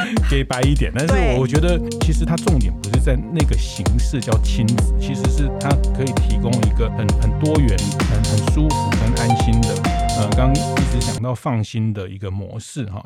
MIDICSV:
0, 0, Header, 1, 5, 480
1, 0, Start_track
1, 0, Key_signature, -2, "minor"
1, 0, Tempo, 461538
1, 174, Time_signature, 4, 2, 24, 8
1, 11628, End_track
2, 0, Start_track
2, 0, Title_t, "Synth bell"
2, 0, Program_c, 0, 98
2, 9054, Note_on_c, 0, 82, 82
2, 9268, Note_off_c, 0, 82, 0
2, 9671, Note_on_c, 0, 79, 87
2, 9737, Note_off_c, 0, 79, 0
2, 9772, Note_on_c, 0, 79, 72
2, 9861, Note_off_c, 0, 79, 0
2, 10254, Note_on_c, 0, 77, 89
2, 10933, Note_off_c, 0, 77, 0
2, 11628, End_track
3, 0, Start_track
3, 0, Title_t, "Ambient pad"
3, 0, Program_c, 1, 92
3, 174, Note_on_c, 1, 67, 83
3, 496, Note_on_c, 1, 72, 88
3, 598, Note_on_c, 1, 82, 78
3, 799, Note_on_c, 1, 77, 78
3, 11628, Note_off_c, 1, 67, 0
3, 11628, Note_off_c, 1, 72, 0
3, 11628, Note_off_c, 1, 77, 0
3, 11628, Note_off_c, 1, 82, 0
3, 11628, End_track
4, 0, Start_track
4, 0, Title_t, "Analog synth pad"
4, 0, Program_c, 2, 89
4, 175, Note_on_c, 2, 50, 76
4, 176, Note_on_c, 2, 43, 80
4, 176, Note_on_c, 2, 58, 91
4, 4004, Note_off_c, 2, 58, 0
4, 4015, Note_on_c, 2, 55, 90
4, 7843, Note_off_c, 2, 55, 0
4, 7855, Note_on_c, 2, 58, 91
4, 11628, Note_off_c, 2, 43, 0
4, 11628, Note_off_c, 2, 50, 0
4, 11628, Note_off_c, 2, 58, 0
4, 11628, End_track
5, 0, Start_track
5, 0, Title_t, "Drums"
5, 173, Note_on_c, 9, 36, 112
5, 174, Note_on_c, 9, 42, 81
5, 277, Note_off_c, 9, 36, 0
5, 278, Note_off_c, 9, 42, 0
5, 312, Note_on_c, 9, 42, 37
5, 416, Note_off_c, 9, 42, 0
5, 552, Note_on_c, 9, 42, 50
5, 653, Note_off_c, 9, 42, 0
5, 653, Note_on_c, 9, 36, 99
5, 653, Note_on_c, 9, 42, 80
5, 757, Note_off_c, 9, 36, 0
5, 757, Note_off_c, 9, 42, 0
5, 792, Note_on_c, 9, 42, 36
5, 896, Note_off_c, 9, 42, 0
5, 1032, Note_on_c, 9, 42, 53
5, 1133, Note_off_c, 9, 42, 0
5, 1133, Note_on_c, 9, 36, 109
5, 1133, Note_on_c, 9, 42, 75
5, 1237, Note_off_c, 9, 36, 0
5, 1237, Note_off_c, 9, 42, 0
5, 1613, Note_on_c, 9, 36, 95
5, 1614, Note_on_c, 9, 42, 77
5, 1717, Note_off_c, 9, 36, 0
5, 1718, Note_off_c, 9, 42, 0
5, 1752, Note_on_c, 9, 42, 36
5, 1856, Note_off_c, 9, 42, 0
5, 1992, Note_on_c, 9, 42, 37
5, 2093, Note_off_c, 9, 42, 0
5, 2093, Note_on_c, 9, 36, 118
5, 2093, Note_on_c, 9, 42, 79
5, 2197, Note_off_c, 9, 36, 0
5, 2197, Note_off_c, 9, 42, 0
5, 2232, Note_on_c, 9, 42, 35
5, 2336, Note_off_c, 9, 42, 0
5, 2472, Note_on_c, 9, 42, 51
5, 2574, Note_off_c, 9, 42, 0
5, 2574, Note_on_c, 9, 36, 102
5, 2574, Note_on_c, 9, 42, 77
5, 2678, Note_off_c, 9, 36, 0
5, 2678, Note_off_c, 9, 42, 0
5, 2712, Note_on_c, 9, 42, 35
5, 2816, Note_off_c, 9, 42, 0
5, 2951, Note_on_c, 9, 42, 50
5, 3053, Note_off_c, 9, 42, 0
5, 3053, Note_on_c, 9, 42, 75
5, 3054, Note_on_c, 9, 36, 119
5, 3157, Note_off_c, 9, 42, 0
5, 3158, Note_off_c, 9, 36, 0
5, 3534, Note_on_c, 9, 36, 102
5, 3534, Note_on_c, 9, 42, 74
5, 3638, Note_off_c, 9, 36, 0
5, 3638, Note_off_c, 9, 42, 0
5, 3672, Note_on_c, 9, 42, 36
5, 3776, Note_off_c, 9, 42, 0
5, 3912, Note_on_c, 9, 42, 36
5, 4014, Note_off_c, 9, 42, 0
5, 4014, Note_on_c, 9, 36, 117
5, 4014, Note_on_c, 9, 42, 75
5, 4118, Note_off_c, 9, 36, 0
5, 4118, Note_off_c, 9, 42, 0
5, 4152, Note_on_c, 9, 42, 35
5, 4256, Note_off_c, 9, 42, 0
5, 4392, Note_on_c, 9, 42, 47
5, 4494, Note_off_c, 9, 42, 0
5, 4494, Note_on_c, 9, 36, 106
5, 4494, Note_on_c, 9, 42, 76
5, 4598, Note_off_c, 9, 36, 0
5, 4598, Note_off_c, 9, 42, 0
5, 4633, Note_on_c, 9, 42, 33
5, 4737, Note_off_c, 9, 42, 0
5, 4872, Note_on_c, 9, 42, 50
5, 4974, Note_on_c, 9, 36, 116
5, 4975, Note_off_c, 9, 42, 0
5, 4975, Note_on_c, 9, 42, 73
5, 5078, Note_off_c, 9, 36, 0
5, 5079, Note_off_c, 9, 42, 0
5, 5454, Note_on_c, 9, 36, 102
5, 5455, Note_on_c, 9, 42, 74
5, 5558, Note_off_c, 9, 36, 0
5, 5559, Note_off_c, 9, 42, 0
5, 5593, Note_on_c, 9, 42, 34
5, 5697, Note_off_c, 9, 42, 0
5, 5833, Note_on_c, 9, 42, 34
5, 5934, Note_on_c, 9, 36, 117
5, 5935, Note_off_c, 9, 42, 0
5, 5935, Note_on_c, 9, 42, 76
5, 6038, Note_off_c, 9, 36, 0
5, 6039, Note_off_c, 9, 42, 0
5, 6073, Note_on_c, 9, 42, 33
5, 6177, Note_off_c, 9, 42, 0
5, 6313, Note_on_c, 9, 42, 47
5, 6414, Note_off_c, 9, 42, 0
5, 6414, Note_on_c, 9, 36, 101
5, 6414, Note_on_c, 9, 42, 71
5, 6518, Note_off_c, 9, 36, 0
5, 6518, Note_off_c, 9, 42, 0
5, 6553, Note_on_c, 9, 42, 33
5, 6657, Note_off_c, 9, 42, 0
5, 6793, Note_on_c, 9, 42, 47
5, 6894, Note_off_c, 9, 42, 0
5, 6894, Note_on_c, 9, 36, 116
5, 6894, Note_on_c, 9, 42, 72
5, 6998, Note_off_c, 9, 36, 0
5, 6998, Note_off_c, 9, 42, 0
5, 7374, Note_on_c, 9, 36, 105
5, 7374, Note_on_c, 9, 42, 71
5, 7478, Note_off_c, 9, 36, 0
5, 7478, Note_off_c, 9, 42, 0
5, 7511, Note_on_c, 9, 42, 33
5, 7615, Note_off_c, 9, 42, 0
5, 7753, Note_on_c, 9, 42, 34
5, 7854, Note_on_c, 9, 36, 109
5, 7855, Note_off_c, 9, 42, 0
5, 7855, Note_on_c, 9, 42, 74
5, 7958, Note_off_c, 9, 36, 0
5, 7959, Note_off_c, 9, 42, 0
5, 7993, Note_on_c, 9, 42, 34
5, 8095, Note_on_c, 9, 46, 101
5, 8097, Note_off_c, 9, 42, 0
5, 8199, Note_off_c, 9, 46, 0
5, 8232, Note_on_c, 9, 42, 47
5, 8328, Note_on_c, 9, 38, 109
5, 8333, Note_off_c, 9, 42, 0
5, 8333, Note_on_c, 9, 42, 72
5, 8334, Note_on_c, 9, 36, 98
5, 8432, Note_off_c, 9, 38, 0
5, 8437, Note_off_c, 9, 42, 0
5, 8438, Note_off_c, 9, 36, 0
5, 8471, Note_on_c, 9, 42, 33
5, 8573, Note_on_c, 9, 46, 100
5, 8575, Note_off_c, 9, 42, 0
5, 8677, Note_off_c, 9, 46, 0
5, 8711, Note_on_c, 9, 42, 49
5, 8812, Note_off_c, 9, 42, 0
5, 8812, Note_on_c, 9, 42, 71
5, 8813, Note_on_c, 9, 36, 115
5, 8916, Note_off_c, 9, 42, 0
5, 8917, Note_off_c, 9, 36, 0
5, 9052, Note_on_c, 9, 46, 97
5, 9156, Note_off_c, 9, 46, 0
5, 9288, Note_on_c, 9, 38, 109
5, 9293, Note_on_c, 9, 36, 98
5, 9293, Note_on_c, 9, 42, 72
5, 9392, Note_off_c, 9, 38, 0
5, 9397, Note_off_c, 9, 36, 0
5, 9397, Note_off_c, 9, 42, 0
5, 9431, Note_on_c, 9, 42, 33
5, 9533, Note_on_c, 9, 46, 104
5, 9535, Note_off_c, 9, 42, 0
5, 9637, Note_off_c, 9, 46, 0
5, 9671, Note_on_c, 9, 42, 34
5, 9773, Note_on_c, 9, 36, 109
5, 9774, Note_off_c, 9, 42, 0
5, 9774, Note_on_c, 9, 42, 78
5, 9877, Note_off_c, 9, 36, 0
5, 9878, Note_off_c, 9, 42, 0
5, 9912, Note_on_c, 9, 42, 36
5, 10014, Note_on_c, 9, 46, 102
5, 10016, Note_off_c, 9, 42, 0
5, 10118, Note_off_c, 9, 46, 0
5, 10152, Note_on_c, 9, 42, 49
5, 10249, Note_on_c, 9, 38, 111
5, 10253, Note_on_c, 9, 36, 99
5, 10254, Note_off_c, 9, 42, 0
5, 10254, Note_on_c, 9, 42, 76
5, 10353, Note_off_c, 9, 38, 0
5, 10357, Note_off_c, 9, 36, 0
5, 10358, Note_off_c, 9, 42, 0
5, 10392, Note_on_c, 9, 42, 36
5, 10494, Note_on_c, 9, 46, 99
5, 10496, Note_off_c, 9, 42, 0
5, 10598, Note_off_c, 9, 46, 0
5, 10631, Note_on_c, 9, 42, 52
5, 10733, Note_on_c, 9, 36, 111
5, 10734, Note_off_c, 9, 42, 0
5, 10734, Note_on_c, 9, 42, 77
5, 10837, Note_off_c, 9, 36, 0
5, 10838, Note_off_c, 9, 42, 0
5, 10974, Note_on_c, 9, 46, 96
5, 11078, Note_off_c, 9, 46, 0
5, 11208, Note_on_c, 9, 38, 108
5, 11213, Note_on_c, 9, 36, 96
5, 11214, Note_on_c, 9, 42, 76
5, 11312, Note_off_c, 9, 38, 0
5, 11317, Note_off_c, 9, 36, 0
5, 11318, Note_off_c, 9, 42, 0
5, 11351, Note_on_c, 9, 42, 35
5, 11453, Note_on_c, 9, 46, 100
5, 11455, Note_off_c, 9, 42, 0
5, 11557, Note_off_c, 9, 46, 0
5, 11591, Note_on_c, 9, 42, 35
5, 11628, Note_off_c, 9, 42, 0
5, 11628, End_track
0, 0, End_of_file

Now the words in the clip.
给白一点，但是我觉得其实它重点不是在那个形式叫亲子，其实是它可以提供一个很很多元、很很舒服跟安心的。呃，刚刚一直讲到放心的一个模式哈。